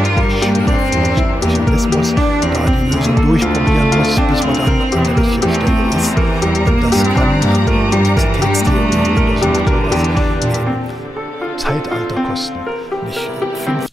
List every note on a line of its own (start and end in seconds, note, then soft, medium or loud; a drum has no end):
0.00 0.13 G2 medium
0.00 0.67 F3 medium
0.00 0.67 D4 medium
0.00 3.47 D4 medium
0.00 0.69 F4 medium
0.00 0.42 G4 medium
0.00 3.47 G4 medium
0.00 0.17 A#4 medium
0.00 2.67 A#4 medium
0.05 0.19 F4 medium
0.05 closed hi-hat soft
0.17 0.43 G3 medium
0.17 0.41 A#4 medium
0.17 kick loud
0.17 closed hi-hat soft
0.42 0.63 G2 medium
0.42 0.67 A#3 medium
0.42 0.56 G4 medium
0.42 closed hi-hat medium
0.55 closed hi-hat soft
0.67 2.67 E3 medium
0.67 1.38 C4 loud
0.67 0.81 D4 medium
0.67 kick medium
0.67 closed hi-hat soft
0.92 1.13 E2 medium
0.92 closed hi-hat medium
1.05 closed hi-hat soft
1.17 1.31 E4 medium
1.17 kick loud
1.17 closed hi-hat soft
1.42 1.63 E2 medium
1.42 2.19 A#3 loud
1.42 1.66 G4 medium
1.42 closed hi-hat medium
1.55 closed hi-hat soft
1.67 1.91 A#4 medium
1.67 kick medium
1.67 closed hi-hat soft
1.92 2.13 E2 medium
1.92 2.06 G4 medium
1.92 closed hi-hat medium
2.05 closed hi-hat soft
2.17 2.31 D4 medium
2.17 2.44 D4 loud
2.17 kick loud
2.17 closed hi-hat soft
2.42 2.63 E2 medium
2.42 3.04 C4 medium
2.42 closed hi-hat medium
2.55 closed hi-hat soft
2.67 4.68 D3 medium
2.67 2.81 C4 medium
2.67 kick loud
2.67 closed hi-hat soft
2.92 3.13 D2 medium
2.92 closed hi-hat medium
3.04 3.44 A#3 medium
3.04 closed hi-hat soft
3.16 7.48 C4 medium
3.16 3.31 A4 medium
3.16 kick loud
3.16 closed hi-hat soft
3.33 4.67 A4 medium
3.39 3.63 D2 medium
3.39 4.19 A3 loud
3.39 4.67 F4 medium
3.39 3.66 F4 medium
3.39 closed hi-hat medium
3.55 closed hi-hat soft
3.67 3.91 A4 medium
3.67 kick medium
3.67 closed hi-hat soft
3.92 4.13 D2 medium
3.92 4.06 F4 medium
3.92 closed hi-hat medium
4.05 closed hi-hat soft
4.17 4.31 C4 loud
4.17 4.43 D4 medium
4.17 kick loud
4.17 closed hi-hat soft
4.42 4.63 D2 medium
4.42 5.07 C4 loud
4.42 closed hi-hat medium
4.54 closed hi-hat soft
4.67 6.67 E3 medium
4.67 4.81 A#4 medium
4.67 kick medium
4.67 closed hi-hat soft
4.92 5.13 E2 medium
4.92 5.16 G4 medium
4.92 closed hi-hat medium
5.05 5.42 A#3 medium
5.05 closed hi-hat soft
5.17 5.41 A#4 medium
5.17 kick medium
5.17 closed hi-hat soft
5.34 11.47 G4 medium
5.42 5.63 E2 medium
5.42 6.19 A3 medium
5.42 5.57 G4 loud
5.42 closed hi-hat medium
5.54 10.67 A#5 medium
5.54 closed hi-hat soft
5.67 5.82 C4 loud
5.67 kick medium
5.67 closed hi-hat soft
5.92 6.13 E2 medium
5.92 closed hi-hat medium
6.04 closed hi-hat soft
6.17 6.44 E3 medium
6.17 6.31 A#4 medium
6.17 kick loud
6.17 closed hi-hat soft
6.42 6.63 E2 medium
6.42 6.69 G3 medium
6.42 6.66 G4 medium
6.42 closed hi-hat medium
6.55 closed hi-hat soft
6.67 8.67 F3 medium
6.67 7.06 A#3 loud
6.67 6.91 A#4 medium
6.67 kick loud
6.67 closed hi-hat soft
6.78 11.47 D4 medium
6.92 7.13 G2 loud
6.92 7.06 G4 loud
6.92 closed hi-hat medium
7.04 7.44 C4 loud
7.04 closed hi-hat soft
7.17 7.31 D4 medium
7.17 kick medium
7.17 closed hi-hat soft
7.42 7.63 G2 medium
7.42 7.66 A#3 medium
7.42 closed hi-hat medium
7.55 closed hi-hat soft
7.67 7.94 A3 loud
7.67 7.81 A#4 medium
7.67 kick medium
7.67 closed hi-hat soft
7.92 8.13 G2 medium
7.92 8.19 G3 medium
7.92 8.16 G4 medium
7.92 closed hi-hat medium
8.05 closed hi-hat soft
8.17 8.45 E3 medium
8.17 8.41 A#4 medium
8.17 kick loud
8.17 closed hi-hat soft
8.42 8.63 G2 medium
8.42 8.63 G3 medium
8.42 8.56 G4 loud
8.42 closed hi-hat medium
8.55 closed hi-hat soft
8.61 8.70 A#3 medium
8.67 10.67 E3 medium
8.67 9.45 A3 loud
8.67 8.81 D4 medium
8.67 kick medium
8.67 closed hi-hat soft
8.92 9.13 E2 medium
8.92 closed hi-hat medium
9.05 closed hi-hat soft
9.17 9.31 A#4 medium
9.17 kick medium
9.17 closed hi-hat soft
9.42 9.63 E2 medium
9.42 9.67 G3 medium
9.42 9.66 G4 medium
9.42 closed hi-hat medium
9.55 closed hi-hat soft
9.67 10.38 D3 medium
9.67 9.91 A#4 medium
9.67 kick loud
9.67 closed hi-hat soft
9.91 10.12 E2 loud
9.91 10.06 G4 medium
9.91 closed hi-hat medium
10.04 closed hi-hat soft
10.16 10.31 D4 loud
10.16 kick medium
10.16 closed hi-hat soft
10.41 10.62 A#2 medium
10.41 closed hi-hat medium
10.54 closed hi-hat soft
10.67 12.67 D3 medium
10.67 10.81 C4 medium
10.84 13.47 C4 medium
10.84 12.67 A4 medium
11.17 11.31 A4 medium
11.41 11.66 F4 medium
11.49 12.67 F4 soft
11.67 11.91 A4 medium
11.92 12.06 F4 medium
12.17 12.31 C4 medium
12.66 13.86 E2 medium
12.66 12.81 A#4 medium
12.87 13.86 C3 medium
12.87 13.86 E4 medium
12.92 13.16 G4 medium
13.16 13.40 A#4 medium
13.30 13.86 G3 medium
13.42 13.56 G4 medium
13.58 13.86 A#4 medium
13.67 13.81 C4 medium